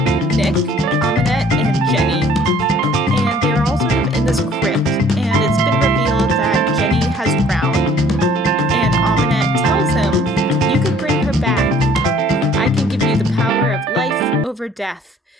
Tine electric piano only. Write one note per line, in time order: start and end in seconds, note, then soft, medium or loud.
0.06 0.75 F3 medium
0.06 0.75 C4 medium
0.06 0.76 E4 medium
0.84 0.87 C#5 medium
0.84 1.18 D5 loud
1.18 1.34 F5 medium
1.34 1.50 G5 medium
1.51 1.67 F5 medium
1.65 1.81 G5 medium
1.81 1.97 A5 medium
1.97 2.31 F3 medium
1.97 2.31 C4 medium
1.97 2.31 E4 medium
1.97 2.14 G#5 loud
2.14 2.30 G5 medium
2.30 2.46 A5 medium
2.46 2.62 C6 loud
2.62 2.78 A5 medium
2.79 2.94 C6 medium
2.95 3.10 D6 medium
3.11 3.26 C6 medium
3.27 3.86 F5 medium
3.27 4.20 D6 medium
4.14 4.47 A3 medium
4.14 4.48 D4 soft
4.14 4.48 E4 medium
5.31 5.57 E5 medium
5.31 5.34 B5 medium
5.35 5.58 C6 loud
5.59 5.81 E5 medium
5.59 5.82 C6 medium
5.83 6.51 A3 medium
5.83 6.51 D4 soft
5.83 6.51 E4 medium
5.83 6.05 E5 medium
5.83 6.06 C6 loud
6.06 6.29 C5 medium
6.06 6.30 A5 medium
6.31 6.53 C5 medium
6.31 6.54 A5 loud
6.54 6.76 A3 soft
6.54 6.76 D4 soft
6.54 6.76 E4 medium
6.54 6.77 C5 medium
6.54 6.78 A5 medium
6.79 7.71 G5 loud
7.74 8.92 F3 medium
7.74 8.93 C4 medium
7.74 8.93 E4 medium
8.19 8.44 C5 medium
8.19 8.22 G#5 medium
8.19 8.46 A5 loud
8.46 8.68 C5 medium
8.46 8.69 A5 medium
8.70 8.92 A5 medium
8.70 8.93 C6 medium
8.93 9.15 F3 soft
8.93 9.15 C4 soft
8.93 9.15 E4 medium
8.93 9.16 A5 medium
8.93 9.17 C6 medium
9.18 9.39 F5 medium
9.18 9.40 D6 medium
9.40 9.63 F5 medium
9.40 9.65 D6 medium
9.63 11.52 F3 medium
9.63 11.52 C4 medium
9.63 11.53 E4 medium
9.63 11.05 C5 loud
9.63 11.05 A5 loud
11.56 11.90 A3 medium
11.56 11.90 D4 medium
11.56 11.90 E4 medium
11.56 11.70 D5 loud
11.71 11.81 G5 medium
11.81 11.94 A5 medium
11.95 12.05 C6 medium
12.04 12.49 E5 medium
12.04 12.52 G5 medium
13.50 13.62 A5 loud
13.62 13.72 D5 medium
13.74 13.86 G5 medium
13.87 13.97 D5 medium
13.97 14.10 A5 medium
14.11 14.20 D5 loud
14.21 14.44 A3 medium
14.21 14.44 D4 medium
14.21 14.44 E4 medium
14.21 14.34 G5 loud
14.35 14.44 D5 medium